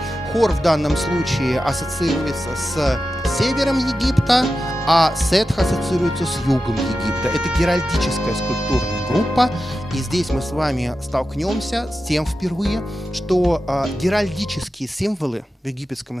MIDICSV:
0, 0, Header, 1, 7, 480
1, 0, Start_track
1, 0, Key_signature, -5, "major"
1, 0, Tempo, 784314
1, 547, Time_signature, 6, 3, 24, 8
1, 8955, End_track
2, 0, Start_track
2, 0, Title_t, "Horn section"
2, 0, Program_c, 0, 61
2, 0, Note_on_c, 0, 61, 76
2, 0, Note_on_c, 0, 63, 73
2, 0, Note_on_c, 0, 68, 97
2, 350, Note_off_c, 0, 68, 0
2, 531, Note_off_c, 0, 61, 0
2, 531, Note_off_c, 0, 63, 0
2, 555, Note_on_c, 0, 61, 81
2, 555, Note_on_c, 0, 70, 107
2, 557, Note_on_c, 0, 65, 71
2, 886, Note_off_c, 0, 70, 0
2, 918, Note_on_c, 0, 72, 85
2, 1030, Note_on_c, 0, 73, 85
2, 1032, Note_off_c, 0, 72, 0
2, 1246, Note_off_c, 0, 61, 0
2, 1247, Note_off_c, 0, 65, 0
2, 1268, Note_off_c, 0, 73, 0
2, 1276, Note_on_c, 0, 70, 100
2, 1277, Note_on_c, 0, 61, 73
2, 1280, Note_on_c, 0, 65, 79
2, 1631, Note_off_c, 0, 70, 0
2, 1638, Note_on_c, 0, 72, 87
2, 1752, Note_off_c, 0, 72, 0
2, 1757, Note_on_c, 0, 73, 99
2, 1967, Note_off_c, 0, 61, 0
2, 1968, Note_off_c, 0, 65, 0
2, 1992, Note_off_c, 0, 73, 0
2, 1999, Note_on_c, 0, 61, 72
2, 1999, Note_on_c, 0, 70, 95
2, 2002, Note_on_c, 0, 65, 76
2, 2472, Note_off_c, 0, 70, 0
2, 2687, Note_off_c, 0, 61, 0
2, 2689, Note_off_c, 0, 65, 0
2, 2722, Note_on_c, 0, 60, 90
2, 2723, Note_on_c, 0, 61, 87
2, 2723, Note_on_c, 0, 68, 114
2, 3229, Note_off_c, 0, 68, 0
2, 3409, Note_off_c, 0, 60, 0
2, 3410, Note_off_c, 0, 61, 0
2, 3681, Note_on_c, 0, 70, 85
2, 3785, Note_off_c, 0, 70, 0
2, 3796, Note_on_c, 0, 68, 75
2, 3903, Note_off_c, 0, 68, 0
2, 3910, Note_on_c, 0, 68, 86
2, 4131, Note_off_c, 0, 68, 0
2, 4146, Note_on_c, 0, 70, 117
2, 4154, Note_on_c, 0, 65, 79
2, 4157, Note_on_c, 0, 61, 79
2, 4845, Note_off_c, 0, 65, 0
2, 4847, Note_off_c, 0, 61, 0
2, 4865, Note_off_c, 0, 70, 0
2, 4865, Note_on_c, 0, 72, 127
2, 4877, Note_on_c, 0, 63, 84
2, 4878, Note_on_c, 0, 66, 90
2, 6047, Note_off_c, 0, 63, 0
2, 6048, Note_off_c, 0, 66, 0
2, 6066, Note_off_c, 0, 72, 0
2, 8955, End_track
3, 0, Start_track
3, 0, Title_t, "Grand piano"
3, 0, Program_c, 1, 0
3, 0, Control_c, 1, 64, 127
3, 0, Note_on_c, 1, 44, 71
3, 0, Note_on_c, 1, 58, 65
3, 0, Note_on_c, 1, 63, 60
3, 0, Note_on_c, 1, 66, 57
3, 0, Note_on_c, 1, 68, 64
3, 0, Note_on_c, 1, 73, 81
3, 0, Note_on_c, 1, 75, 76
3, 300, Note_off_c, 1, 58, 0
3, 301, Note_off_c, 1, 63, 0
3, 301, Note_off_c, 1, 66, 0
3, 303, Note_off_c, 1, 68, 0
3, 305, Note_off_c, 1, 75, 0
3, 547, Note_on_c, 1, 58, 81
3, 548, Note_on_c, 1, 65, 69
3, 550, Note_on_c, 1, 54, 75
3, 551, Note_on_c, 1, 68, 80
3, 554, Note_off_c, 1, 73, 0
3, 554, Note_on_c, 1, 73, 82
3, 555, Control_c, 1, 64, 0
3, 561, Note_off_c, 1, 44, 0
3, 672, Control_c, 1, 64, 127
3, 1019, Note_off_c, 1, 58, 0
3, 1019, Note_off_c, 1, 65, 0
3, 1020, Note_off_c, 1, 54, 0
3, 1021, Note_off_c, 1, 68, 0
3, 1022, Note_off_c, 1, 73, 0
3, 1263, Note_on_c, 1, 58, 62
3, 1268, Note_on_c, 1, 65, 60
3, 1270, Note_on_c, 1, 54, 58
3, 1271, Note_on_c, 1, 68, 65
3, 1271, Note_on_c, 1, 73, 72
3, 1737, Note_off_c, 1, 58, 0
3, 1739, Note_off_c, 1, 65, 0
3, 1740, Note_off_c, 1, 54, 0
3, 1740, Note_off_c, 1, 68, 0
3, 1741, Note_off_c, 1, 73, 0
3, 1983, Note_on_c, 1, 58, 82
3, 1984, Note_on_c, 1, 60, 59
3, 1985, Note_on_c, 1, 46, 62
3, 1987, Note_on_c, 1, 65, 76
3, 1988, Note_on_c, 1, 68, 78
3, 1989, Note_on_c, 1, 72, 95
3, 1995, Control_c, 1, 64, 0
3, 2023, Note_on_c, 1, 61, 72
3, 2025, Note_off_c, 1, 60, 0
3, 2091, Control_c, 1, 64, 127
3, 2456, Note_off_c, 1, 58, 0
3, 2458, Note_off_c, 1, 65, 0
3, 2459, Note_off_c, 1, 68, 0
3, 2459, Note_off_c, 1, 72, 0
3, 2476, Note_off_c, 1, 61, 0
3, 2680, Note_off_c, 1, 46, 0
3, 2699, Note_on_c, 1, 58, 73
3, 2700, Note_on_c, 1, 49, 58
3, 2704, Note_on_c, 1, 65, 61
3, 2705, Note_on_c, 1, 68, 60
3, 2707, Note_on_c, 1, 72, 74
3, 3174, Note_off_c, 1, 49, 0
3, 3174, Note_off_c, 1, 58, 0
3, 3176, Note_off_c, 1, 65, 0
3, 3177, Note_off_c, 1, 68, 0
3, 3178, Note_off_c, 1, 72, 0
3, 3421, Note_on_c, 1, 56, 99
3, 3422, Note_on_c, 1, 61, 92
3, 3425, Note_on_c, 1, 65, 88
3, 3427, Note_on_c, 1, 66, 84
3, 3427, Note_on_c, 1, 70, 102
3, 3434, Control_c, 1, 64, 0
3, 3541, Control_c, 1, 64, 127
3, 3895, Note_off_c, 1, 56, 0
3, 3896, Note_off_c, 1, 61, 0
3, 3897, Note_off_c, 1, 65, 0
3, 3898, Note_off_c, 1, 66, 0
3, 3898, Note_off_c, 1, 70, 0
3, 4143, Note_on_c, 1, 61, 64
3, 4144, Note_on_c, 1, 56, 65
3, 4147, Note_on_c, 1, 65, 58
3, 4149, Note_on_c, 1, 54, 63
3, 4151, Note_on_c, 1, 73, 71
3, 4616, Note_off_c, 1, 56, 0
3, 4616, Note_off_c, 1, 61, 0
3, 4618, Note_off_c, 1, 65, 0
3, 4619, Note_off_c, 1, 54, 0
3, 4620, Note_off_c, 1, 73, 0
3, 4857, Note_on_c, 1, 56, 87
3, 4858, Note_on_c, 1, 60, 68
3, 4858, Note_on_c, 1, 63, 68
3, 4861, Note_on_c, 1, 44, 67
3, 4862, Note_on_c, 1, 66, 81
3, 4862, Note_on_c, 1, 70, 76
3, 4874, Control_c, 1, 64, 0
3, 4902, Note_on_c, 1, 72, 96
3, 4903, Note_off_c, 1, 70, 0
3, 4970, Control_c, 1, 64, 127
3, 5333, Note_off_c, 1, 56, 0
3, 5334, Note_off_c, 1, 60, 0
3, 5334, Note_off_c, 1, 63, 0
3, 5336, Note_off_c, 1, 66, 0
3, 5356, Note_off_c, 1, 72, 0
3, 5559, Note_off_c, 1, 44, 0
3, 5567, Note_on_c, 1, 56, 77
3, 5569, Note_on_c, 1, 60, 65
3, 5572, Note_on_c, 1, 63, 75
3, 5575, Note_on_c, 1, 66, 73
3, 5578, Note_on_c, 1, 71, 69
3, 5616, Note_on_c, 1, 72, 90
3, 5622, Note_off_c, 1, 71, 0
3, 6049, Note_off_c, 1, 56, 0
3, 6050, Note_off_c, 1, 60, 0
3, 6051, Note_off_c, 1, 63, 0
3, 6052, Note_off_c, 1, 66, 0
3, 6073, Note_off_c, 1, 72, 0
3, 6295, Note_on_c, 1, 58, 69
3, 6296, Note_on_c, 1, 61, 66
3, 6297, Note_on_c, 1, 65, 66
3, 6298, Note_on_c, 1, 49, 57
3, 6300, Note_on_c, 1, 68, 66
3, 6303, Note_on_c, 1, 73, 73
3, 6313, Control_c, 1, 64, 0
3, 6427, Control_c, 1, 64, 127
3, 6773, Note_off_c, 1, 58, 0
3, 6774, Note_off_c, 1, 61, 0
3, 6774, Note_off_c, 1, 65, 0
3, 6776, Note_off_c, 1, 68, 0
3, 6777, Note_off_c, 1, 73, 0
3, 6999, Note_off_c, 1, 49, 0
3, 7017, Note_on_c, 1, 58, 55
3, 7018, Note_on_c, 1, 61, 49
3, 7020, Note_on_c, 1, 63, 40
3, 7023, Note_on_c, 1, 68, 51
3, 7024, Note_on_c, 1, 72, 60
3, 7061, Note_on_c, 1, 65, 58
3, 7063, Note_off_c, 1, 63, 0
3, 7259, Note_on_c, 1, 77, 50
3, 7377, Note_off_c, 1, 77, 0
3, 7380, Note_on_c, 1, 80, 45
3, 7495, Note_off_c, 1, 58, 0
3, 7495, Note_off_c, 1, 61, 0
3, 7498, Note_off_c, 1, 68, 0
3, 7498, Note_off_c, 1, 72, 0
3, 7498, Note_off_c, 1, 80, 0
3, 7498, Note_on_c, 1, 82, 54
3, 7517, Note_off_c, 1, 65, 0
3, 7617, Note_off_c, 1, 82, 0
3, 7620, Note_on_c, 1, 80, 45
3, 7739, Note_on_c, 1, 58, 65
3, 7740, Note_on_c, 1, 63, 68
3, 7744, Note_on_c, 1, 44, 56
3, 7744, Note_on_c, 1, 66, 71
3, 7744, Note_on_c, 1, 68, 66
3, 7745, Note_on_c, 1, 72, 80
3, 7757, Control_c, 1, 64, 0
3, 7852, Note_off_c, 1, 80, 0
3, 7879, Control_c, 1, 64, 127
3, 8216, Note_off_c, 1, 58, 0
3, 8217, Note_off_c, 1, 63, 0
3, 8219, Note_off_c, 1, 66, 0
3, 8219, Note_off_c, 1, 68, 0
3, 8220, Note_off_c, 1, 72, 0
3, 8443, Note_off_c, 1, 44, 0
3, 8464, Note_on_c, 1, 58, 56
3, 8465, Note_on_c, 1, 63, 55
3, 8466, Note_on_c, 1, 66, 53
3, 8468, Note_on_c, 1, 68, 55
3, 8471, Note_on_c, 1, 75, 62
3, 8826, Note_on_c, 1, 84, 49
3, 8940, Note_off_c, 1, 58, 0
3, 8940, Note_off_c, 1, 63, 0
3, 8941, Note_off_c, 1, 66, 0
3, 8942, Note_off_c, 1, 68, 0
3, 8943, Note_off_c, 1, 75, 0
3, 8943, Note_off_c, 1, 84, 0
3, 8955, End_track
4, 0, Start_track
4, 0, Title_t, "Tonewheel organ"
4, 0, Program_c, 2, 16
4, 0, Note_on_c, 2, 51, 63
4, 0, Note_on_c, 2, 56, 59
4, 0, Note_on_c, 2, 58, 60
4, 0, Note_on_c, 2, 61, 66
4, 0, Note_on_c, 2, 66, 80
4, 523, Note_off_c, 2, 51, 0
4, 523, Note_off_c, 2, 61, 0
4, 523, Note_off_c, 2, 66, 0
4, 524, Note_off_c, 2, 56, 0
4, 525, Note_off_c, 2, 58, 0
4, 544, Note_on_c, 2, 58, 60
4, 545, Note_on_c, 2, 56, 57
4, 546, Note_on_c, 2, 54, 71
4, 546, Note_on_c, 2, 61, 57
4, 547, Note_on_c, 2, 65, 69
4, 1960, Note_off_c, 2, 58, 0
4, 1961, Note_off_c, 2, 54, 0
4, 1961, Note_off_c, 2, 56, 0
4, 1961, Note_off_c, 2, 61, 0
4, 1962, Note_off_c, 2, 65, 0
4, 1992, Note_on_c, 2, 53, 62
4, 1994, Note_on_c, 2, 49, 60
4, 1994, Note_on_c, 2, 68, 73
4, 1994, Note_on_c, 2, 72, 66
4, 1996, Note_on_c, 2, 58, 54
4, 3404, Note_off_c, 2, 53, 0
4, 3405, Note_off_c, 2, 49, 0
4, 3405, Note_off_c, 2, 68, 0
4, 3405, Note_off_c, 2, 72, 0
4, 3406, Note_off_c, 2, 58, 0
4, 3423, Note_on_c, 2, 54, 80
4, 3424, Note_on_c, 2, 58, 69
4, 3424, Note_on_c, 2, 68, 87
4, 3424, Note_on_c, 2, 77, 67
4, 3426, Note_on_c, 2, 61, 79
4, 4839, Note_off_c, 2, 54, 0
4, 4840, Note_off_c, 2, 58, 0
4, 4840, Note_off_c, 2, 68, 0
4, 4840, Note_off_c, 2, 77, 0
4, 4841, Note_off_c, 2, 61, 0
4, 4861, Note_on_c, 2, 60, 61
4, 4861, Note_on_c, 2, 63, 67
4, 4862, Note_on_c, 2, 56, 60
4, 4862, Note_on_c, 2, 68, 73
4, 4863, Note_on_c, 2, 54, 64
4, 5825, Note_on_c, 2, 80, 65
4, 6048, Note_off_c, 2, 80, 0
4, 6058, Note_on_c, 2, 78, 67
4, 6279, Note_off_c, 2, 60, 0
4, 6279, Note_off_c, 2, 63, 0
4, 6280, Note_off_c, 2, 56, 0
4, 6280, Note_off_c, 2, 68, 0
4, 6281, Note_off_c, 2, 54, 0
4, 6285, Note_off_c, 2, 78, 0
4, 8955, End_track
5, 0, Start_track
5, 0, Title_t, "French horn section"
5, 0, Program_c, 3, 60
5, 6296, Note_on_c, 3, 61, 52
5, 6298, Note_on_c, 3, 53, 50
5, 6299, Note_on_c, 3, 56, 46
5, 6300, Note_on_c, 3, 58, 46
5, 7729, Note_off_c, 3, 61, 0
5, 7730, Note_off_c, 3, 53, 0
5, 7745, Note_on_c, 3, 54, 52
5, 7747, Note_on_c, 3, 72, 55
5, 8955, Note_off_c, 3, 54, 0
5, 8955, Note_off_c, 3, 56, 0
5, 8955, Note_off_c, 3, 58, 0
5, 8955, Note_off_c, 3, 72, 0
5, 8955, End_track
6, 0, Start_track
6, 0, Title_t, "Fingered electric bass"
6, 0, Program_c, 4, 33
6, 0, Note_on_c, 4, 30, 74
6, 526, Note_off_c, 4, 30, 0
6, 550, Note_on_c, 4, 30, 105
6, 1004, Note_off_c, 4, 30, 0
6, 1027, Note_on_c, 4, 29, 83
6, 1962, Note_off_c, 4, 29, 0
6, 1988, Note_on_c, 4, 34, 96
6, 2442, Note_off_c, 4, 34, 0
6, 2470, Note_on_c, 4, 32, 81
6, 3403, Note_off_c, 4, 32, 0
6, 3425, Note_on_c, 4, 30, 106
6, 3880, Note_off_c, 4, 30, 0
6, 3902, Note_on_c, 4, 29, 89
6, 4839, Note_off_c, 4, 29, 0
6, 4860, Note_on_c, 4, 32, 90
6, 5318, Note_off_c, 4, 32, 0
6, 5344, Note_on_c, 4, 30, 79
6, 6281, Note_off_c, 4, 30, 0
6, 6303, Note_on_c, 4, 37, 75
6, 7001, Note_off_c, 4, 37, 0
6, 7017, Note_on_c, 4, 36, 73
6, 7504, Note_off_c, 4, 36, 0
6, 7504, Note_on_c, 4, 30, 70
6, 7727, Note_off_c, 4, 30, 0
6, 7743, Note_on_c, 4, 32, 72
6, 8443, Note_off_c, 4, 32, 0
6, 8467, Note_on_c, 4, 30, 69
6, 8925, Note_off_c, 4, 30, 0
6, 8955, End_track
7, 0, Start_track
7, 0, Title_t, "Drums"
7, 72, Note_on_c, 9, 42, 38
7, 133, Note_off_c, 9, 42, 0
7, 305, Note_on_c, 9, 42, 59
7, 311, Note_on_c, 9, 36, 94
7, 367, Note_off_c, 9, 42, 0
7, 372, Note_off_c, 9, 36, 0
7, 550, Note_on_c, 9, 36, 102
7, 551, Note_on_c, 9, 42, 73
7, 611, Note_off_c, 9, 36, 0
7, 612, Note_off_c, 9, 42, 0
7, 795, Note_on_c, 9, 42, 46
7, 856, Note_off_c, 9, 42, 0
7, 1032, Note_on_c, 9, 42, 55
7, 1094, Note_off_c, 9, 42, 0
7, 1272, Note_on_c, 9, 42, 90
7, 1278, Note_on_c, 9, 38, 114
7, 1333, Note_off_c, 9, 42, 0
7, 1339, Note_off_c, 9, 38, 0
7, 1515, Note_on_c, 9, 42, 41
7, 1576, Note_off_c, 9, 42, 0
7, 1748, Note_on_c, 9, 42, 63
7, 1751, Note_on_c, 9, 36, 95
7, 1809, Note_off_c, 9, 42, 0
7, 1812, Note_off_c, 9, 36, 0
7, 1989, Note_on_c, 9, 36, 106
7, 1989, Note_on_c, 9, 42, 87
7, 2050, Note_off_c, 9, 36, 0
7, 2050, Note_off_c, 9, 42, 0
7, 2230, Note_on_c, 9, 42, 50
7, 2292, Note_off_c, 9, 42, 0
7, 2467, Note_on_c, 9, 42, 55
7, 2470, Note_on_c, 9, 36, 95
7, 2528, Note_off_c, 9, 42, 0
7, 2531, Note_off_c, 9, 36, 0
7, 2708, Note_on_c, 9, 42, 95
7, 2714, Note_on_c, 9, 38, 118
7, 2769, Note_off_c, 9, 42, 0
7, 2775, Note_off_c, 9, 38, 0
7, 2946, Note_on_c, 9, 42, 43
7, 3007, Note_off_c, 9, 42, 0
7, 3181, Note_on_c, 9, 42, 63
7, 3187, Note_on_c, 9, 36, 115
7, 3243, Note_off_c, 9, 42, 0
7, 3248, Note_off_c, 9, 36, 0
7, 3423, Note_on_c, 9, 42, 79
7, 3425, Note_on_c, 9, 36, 115
7, 3484, Note_off_c, 9, 42, 0
7, 3486, Note_off_c, 9, 36, 0
7, 3663, Note_on_c, 9, 42, 47
7, 3724, Note_off_c, 9, 42, 0
7, 3902, Note_on_c, 9, 42, 50
7, 3963, Note_off_c, 9, 42, 0
7, 4142, Note_on_c, 9, 42, 83
7, 4147, Note_on_c, 9, 38, 121
7, 4203, Note_off_c, 9, 42, 0
7, 4208, Note_off_c, 9, 38, 0
7, 4381, Note_on_c, 9, 42, 42
7, 4442, Note_off_c, 9, 42, 0
7, 4617, Note_on_c, 9, 42, 65
7, 4623, Note_on_c, 9, 36, 110
7, 4678, Note_off_c, 9, 42, 0
7, 4684, Note_off_c, 9, 36, 0
7, 4860, Note_on_c, 9, 36, 115
7, 4860, Note_on_c, 9, 42, 82
7, 4921, Note_off_c, 9, 42, 0
7, 4922, Note_off_c, 9, 36, 0
7, 5103, Note_on_c, 9, 42, 49
7, 5164, Note_off_c, 9, 42, 0
7, 5341, Note_on_c, 9, 42, 52
7, 5343, Note_on_c, 9, 36, 94
7, 5402, Note_off_c, 9, 42, 0
7, 5405, Note_off_c, 9, 36, 0
7, 5593, Note_on_c, 9, 38, 61
7, 5654, Note_off_c, 9, 38, 0
7, 5825, Note_on_c, 9, 48, 80
7, 5887, Note_off_c, 9, 48, 0
7, 5945, Note_on_c, 9, 47, 80
7, 6006, Note_off_c, 9, 47, 0
7, 6064, Note_on_c, 9, 45, 109
7, 6125, Note_off_c, 9, 45, 0
7, 6184, Note_on_c, 9, 43, 104
7, 6246, Note_off_c, 9, 43, 0
7, 6302, Note_on_c, 9, 36, 85
7, 6305, Note_on_c, 9, 42, 59
7, 6363, Note_off_c, 9, 36, 0
7, 6366, Note_off_c, 9, 42, 0
7, 6547, Note_on_c, 9, 42, 38
7, 6609, Note_off_c, 9, 42, 0
7, 6784, Note_on_c, 9, 42, 37
7, 6845, Note_off_c, 9, 42, 0
7, 7026, Note_on_c, 9, 42, 66
7, 7032, Note_on_c, 9, 38, 82
7, 7087, Note_off_c, 9, 42, 0
7, 7093, Note_off_c, 9, 38, 0
7, 7265, Note_on_c, 9, 42, 34
7, 7326, Note_off_c, 9, 42, 0
7, 7499, Note_on_c, 9, 42, 45
7, 7505, Note_on_c, 9, 36, 84
7, 7560, Note_off_c, 9, 42, 0
7, 7566, Note_off_c, 9, 36, 0
7, 7742, Note_on_c, 9, 42, 59
7, 7744, Note_on_c, 9, 36, 81
7, 7803, Note_off_c, 9, 42, 0
7, 7805, Note_off_c, 9, 36, 0
7, 7988, Note_on_c, 9, 42, 37
7, 8049, Note_off_c, 9, 42, 0
7, 8225, Note_on_c, 9, 42, 37
7, 8229, Note_on_c, 9, 36, 79
7, 8286, Note_off_c, 9, 42, 0
7, 8290, Note_off_c, 9, 36, 0
7, 8467, Note_on_c, 9, 42, 63
7, 8473, Note_on_c, 9, 38, 82
7, 8528, Note_off_c, 9, 42, 0
7, 8534, Note_off_c, 9, 38, 0
7, 8708, Note_on_c, 9, 42, 31
7, 8769, Note_off_c, 9, 42, 0
7, 8955, End_track
0, 0, End_of_file